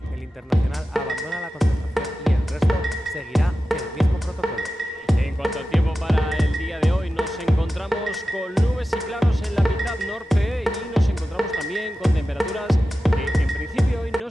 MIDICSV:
0, 0, Header, 1, 2, 480
1, 0, Start_track
1, 0, Tempo, 434783
1, 578, Time_signature, 4, 2, 24, 8
1, 15677, End_track
2, 0, Start_track
2, 0, Title_t, "Drums"
2, 578, Note_on_c, 9, 36, 118
2, 688, Note_off_c, 9, 36, 0
2, 820, Note_on_c, 9, 42, 61
2, 820, Note_on_c, 9, 69, 75
2, 930, Note_off_c, 9, 42, 0
2, 930, Note_off_c, 9, 69, 0
2, 1056, Note_on_c, 9, 37, 107
2, 1167, Note_off_c, 9, 37, 0
2, 1211, Note_on_c, 9, 75, 67
2, 1302, Note_on_c, 9, 42, 54
2, 1302, Note_on_c, 9, 69, 69
2, 1321, Note_off_c, 9, 75, 0
2, 1412, Note_off_c, 9, 42, 0
2, 1412, Note_off_c, 9, 69, 0
2, 1457, Note_on_c, 9, 75, 53
2, 1567, Note_off_c, 9, 75, 0
2, 1777, Note_on_c, 9, 42, 56
2, 1777, Note_on_c, 9, 69, 73
2, 1779, Note_on_c, 9, 36, 99
2, 1888, Note_off_c, 9, 42, 0
2, 1888, Note_off_c, 9, 69, 0
2, 1890, Note_off_c, 9, 36, 0
2, 2171, Note_on_c, 9, 37, 110
2, 2171, Note_on_c, 9, 42, 34
2, 2260, Note_off_c, 9, 42, 0
2, 2260, Note_on_c, 9, 42, 58
2, 2260, Note_on_c, 9, 69, 74
2, 2281, Note_off_c, 9, 37, 0
2, 2370, Note_off_c, 9, 42, 0
2, 2370, Note_off_c, 9, 69, 0
2, 2500, Note_on_c, 9, 36, 121
2, 2611, Note_off_c, 9, 36, 0
2, 2740, Note_on_c, 9, 42, 61
2, 2740, Note_on_c, 9, 69, 72
2, 2850, Note_off_c, 9, 42, 0
2, 2850, Note_off_c, 9, 69, 0
2, 2895, Note_on_c, 9, 36, 112
2, 2977, Note_on_c, 9, 37, 108
2, 3005, Note_off_c, 9, 36, 0
2, 3088, Note_off_c, 9, 37, 0
2, 3136, Note_on_c, 9, 75, 66
2, 3219, Note_on_c, 9, 42, 53
2, 3219, Note_on_c, 9, 69, 65
2, 3246, Note_off_c, 9, 75, 0
2, 3329, Note_off_c, 9, 42, 0
2, 3329, Note_off_c, 9, 69, 0
2, 3376, Note_on_c, 9, 69, 39
2, 3376, Note_on_c, 9, 75, 51
2, 3487, Note_off_c, 9, 69, 0
2, 3487, Note_off_c, 9, 75, 0
2, 3700, Note_on_c, 9, 36, 109
2, 3704, Note_on_c, 9, 42, 59
2, 3704, Note_on_c, 9, 69, 66
2, 3810, Note_off_c, 9, 36, 0
2, 3815, Note_off_c, 9, 42, 0
2, 3815, Note_off_c, 9, 69, 0
2, 4095, Note_on_c, 9, 37, 116
2, 4095, Note_on_c, 9, 42, 34
2, 4180, Note_off_c, 9, 42, 0
2, 4180, Note_on_c, 9, 42, 60
2, 4180, Note_on_c, 9, 69, 70
2, 4205, Note_off_c, 9, 37, 0
2, 4290, Note_off_c, 9, 42, 0
2, 4290, Note_off_c, 9, 69, 0
2, 4419, Note_on_c, 9, 36, 121
2, 4530, Note_off_c, 9, 36, 0
2, 4657, Note_on_c, 9, 42, 60
2, 4657, Note_on_c, 9, 69, 75
2, 4768, Note_off_c, 9, 42, 0
2, 4768, Note_off_c, 9, 69, 0
2, 4896, Note_on_c, 9, 37, 109
2, 5006, Note_off_c, 9, 37, 0
2, 5056, Note_on_c, 9, 75, 63
2, 5137, Note_on_c, 9, 42, 53
2, 5137, Note_on_c, 9, 69, 66
2, 5166, Note_off_c, 9, 75, 0
2, 5247, Note_off_c, 9, 42, 0
2, 5247, Note_off_c, 9, 69, 0
2, 5294, Note_on_c, 9, 75, 51
2, 5404, Note_off_c, 9, 75, 0
2, 5616, Note_on_c, 9, 36, 109
2, 5620, Note_on_c, 9, 42, 55
2, 5620, Note_on_c, 9, 69, 66
2, 5727, Note_off_c, 9, 36, 0
2, 5731, Note_off_c, 9, 42, 0
2, 5731, Note_off_c, 9, 69, 0
2, 6015, Note_on_c, 9, 37, 115
2, 6015, Note_on_c, 9, 42, 34
2, 6100, Note_off_c, 9, 42, 0
2, 6100, Note_on_c, 9, 42, 58
2, 6100, Note_on_c, 9, 69, 70
2, 6125, Note_off_c, 9, 37, 0
2, 6211, Note_off_c, 9, 42, 0
2, 6211, Note_off_c, 9, 69, 0
2, 6337, Note_on_c, 9, 36, 117
2, 6447, Note_off_c, 9, 36, 0
2, 6576, Note_on_c, 9, 42, 57
2, 6576, Note_on_c, 9, 69, 74
2, 6686, Note_off_c, 9, 42, 0
2, 6686, Note_off_c, 9, 69, 0
2, 6730, Note_on_c, 9, 36, 109
2, 6817, Note_on_c, 9, 37, 109
2, 6840, Note_off_c, 9, 36, 0
2, 6928, Note_off_c, 9, 37, 0
2, 6972, Note_on_c, 9, 42, 30
2, 6972, Note_on_c, 9, 75, 61
2, 7057, Note_on_c, 9, 36, 63
2, 7062, Note_off_c, 9, 42, 0
2, 7062, Note_on_c, 9, 42, 50
2, 7062, Note_on_c, 9, 69, 67
2, 7082, Note_off_c, 9, 75, 0
2, 7168, Note_off_c, 9, 36, 0
2, 7172, Note_off_c, 9, 42, 0
2, 7172, Note_off_c, 9, 69, 0
2, 7218, Note_on_c, 9, 69, 40
2, 7218, Note_on_c, 9, 75, 51
2, 7328, Note_off_c, 9, 69, 0
2, 7328, Note_off_c, 9, 75, 0
2, 7537, Note_on_c, 9, 36, 110
2, 7544, Note_on_c, 9, 42, 54
2, 7544, Note_on_c, 9, 69, 70
2, 7648, Note_off_c, 9, 36, 0
2, 7654, Note_off_c, 9, 42, 0
2, 7654, Note_off_c, 9, 69, 0
2, 7937, Note_on_c, 9, 37, 117
2, 7937, Note_on_c, 9, 42, 32
2, 8023, Note_off_c, 9, 42, 0
2, 8023, Note_on_c, 9, 42, 56
2, 8023, Note_on_c, 9, 69, 70
2, 8048, Note_off_c, 9, 37, 0
2, 8134, Note_off_c, 9, 42, 0
2, 8134, Note_off_c, 9, 69, 0
2, 8174, Note_on_c, 9, 42, 30
2, 8260, Note_on_c, 9, 36, 113
2, 8285, Note_off_c, 9, 42, 0
2, 8371, Note_off_c, 9, 36, 0
2, 8498, Note_on_c, 9, 42, 56
2, 8498, Note_on_c, 9, 69, 79
2, 8608, Note_off_c, 9, 42, 0
2, 8608, Note_off_c, 9, 69, 0
2, 8740, Note_on_c, 9, 37, 107
2, 8851, Note_off_c, 9, 37, 0
2, 8902, Note_on_c, 9, 75, 61
2, 8986, Note_on_c, 9, 42, 53
2, 8986, Note_on_c, 9, 69, 72
2, 9012, Note_off_c, 9, 75, 0
2, 9097, Note_off_c, 9, 42, 0
2, 9097, Note_off_c, 9, 69, 0
2, 9140, Note_on_c, 9, 75, 51
2, 9250, Note_off_c, 9, 75, 0
2, 9461, Note_on_c, 9, 36, 102
2, 9464, Note_on_c, 9, 42, 51
2, 9464, Note_on_c, 9, 69, 71
2, 9571, Note_off_c, 9, 36, 0
2, 9574, Note_off_c, 9, 42, 0
2, 9574, Note_off_c, 9, 69, 0
2, 9857, Note_on_c, 9, 37, 108
2, 9857, Note_on_c, 9, 42, 32
2, 9941, Note_off_c, 9, 42, 0
2, 9941, Note_on_c, 9, 42, 55
2, 9941, Note_on_c, 9, 69, 77
2, 9968, Note_off_c, 9, 37, 0
2, 10052, Note_off_c, 9, 42, 0
2, 10052, Note_off_c, 9, 69, 0
2, 10181, Note_on_c, 9, 36, 114
2, 10291, Note_off_c, 9, 36, 0
2, 10426, Note_on_c, 9, 42, 54
2, 10426, Note_on_c, 9, 69, 79
2, 10536, Note_off_c, 9, 42, 0
2, 10536, Note_off_c, 9, 69, 0
2, 10576, Note_on_c, 9, 36, 102
2, 10657, Note_on_c, 9, 37, 102
2, 10687, Note_off_c, 9, 36, 0
2, 10768, Note_off_c, 9, 37, 0
2, 10811, Note_on_c, 9, 75, 65
2, 10898, Note_on_c, 9, 42, 51
2, 10898, Note_on_c, 9, 69, 76
2, 10922, Note_off_c, 9, 75, 0
2, 11009, Note_off_c, 9, 42, 0
2, 11009, Note_off_c, 9, 69, 0
2, 11049, Note_on_c, 9, 69, 43
2, 11049, Note_on_c, 9, 75, 50
2, 11159, Note_off_c, 9, 69, 0
2, 11159, Note_off_c, 9, 75, 0
2, 11382, Note_on_c, 9, 42, 53
2, 11382, Note_on_c, 9, 69, 73
2, 11383, Note_on_c, 9, 36, 101
2, 11493, Note_off_c, 9, 36, 0
2, 11493, Note_off_c, 9, 42, 0
2, 11493, Note_off_c, 9, 69, 0
2, 11772, Note_on_c, 9, 37, 110
2, 11772, Note_on_c, 9, 42, 31
2, 11858, Note_off_c, 9, 42, 0
2, 11858, Note_on_c, 9, 42, 55
2, 11858, Note_on_c, 9, 69, 79
2, 11882, Note_off_c, 9, 37, 0
2, 11969, Note_off_c, 9, 42, 0
2, 11969, Note_off_c, 9, 69, 0
2, 12103, Note_on_c, 9, 36, 114
2, 12214, Note_off_c, 9, 36, 0
2, 12338, Note_on_c, 9, 42, 58
2, 12338, Note_on_c, 9, 69, 82
2, 12448, Note_off_c, 9, 42, 0
2, 12448, Note_off_c, 9, 69, 0
2, 12577, Note_on_c, 9, 37, 103
2, 12687, Note_off_c, 9, 37, 0
2, 12734, Note_on_c, 9, 75, 66
2, 12817, Note_on_c, 9, 42, 53
2, 12817, Note_on_c, 9, 69, 74
2, 12844, Note_off_c, 9, 75, 0
2, 12927, Note_off_c, 9, 42, 0
2, 12927, Note_off_c, 9, 69, 0
2, 12975, Note_on_c, 9, 75, 52
2, 13085, Note_off_c, 9, 75, 0
2, 13295, Note_on_c, 9, 42, 53
2, 13295, Note_on_c, 9, 69, 79
2, 13302, Note_on_c, 9, 36, 101
2, 13405, Note_off_c, 9, 42, 0
2, 13405, Note_off_c, 9, 69, 0
2, 13412, Note_off_c, 9, 36, 0
2, 13690, Note_on_c, 9, 37, 113
2, 13690, Note_on_c, 9, 42, 33
2, 13780, Note_off_c, 9, 42, 0
2, 13780, Note_on_c, 9, 42, 55
2, 13780, Note_on_c, 9, 69, 77
2, 13801, Note_off_c, 9, 37, 0
2, 13890, Note_off_c, 9, 42, 0
2, 13890, Note_off_c, 9, 69, 0
2, 14019, Note_on_c, 9, 36, 111
2, 14129, Note_off_c, 9, 36, 0
2, 14257, Note_on_c, 9, 42, 62
2, 14257, Note_on_c, 9, 69, 82
2, 14367, Note_off_c, 9, 42, 0
2, 14367, Note_off_c, 9, 69, 0
2, 14412, Note_on_c, 9, 36, 104
2, 14492, Note_on_c, 9, 37, 108
2, 14523, Note_off_c, 9, 36, 0
2, 14602, Note_off_c, 9, 37, 0
2, 14653, Note_on_c, 9, 42, 31
2, 14653, Note_on_c, 9, 75, 65
2, 14735, Note_off_c, 9, 42, 0
2, 14735, Note_on_c, 9, 36, 59
2, 14735, Note_on_c, 9, 42, 56
2, 14735, Note_on_c, 9, 69, 72
2, 14764, Note_off_c, 9, 75, 0
2, 14845, Note_off_c, 9, 36, 0
2, 14845, Note_off_c, 9, 42, 0
2, 14845, Note_off_c, 9, 69, 0
2, 14891, Note_on_c, 9, 69, 44
2, 14891, Note_on_c, 9, 75, 56
2, 15002, Note_off_c, 9, 69, 0
2, 15002, Note_off_c, 9, 75, 0
2, 15215, Note_on_c, 9, 36, 100
2, 15219, Note_on_c, 9, 42, 58
2, 15219, Note_on_c, 9, 69, 77
2, 15326, Note_off_c, 9, 36, 0
2, 15329, Note_off_c, 9, 42, 0
2, 15329, Note_off_c, 9, 69, 0
2, 15612, Note_on_c, 9, 37, 108
2, 15612, Note_on_c, 9, 42, 34
2, 15677, Note_off_c, 9, 37, 0
2, 15677, Note_off_c, 9, 42, 0
2, 15677, End_track
0, 0, End_of_file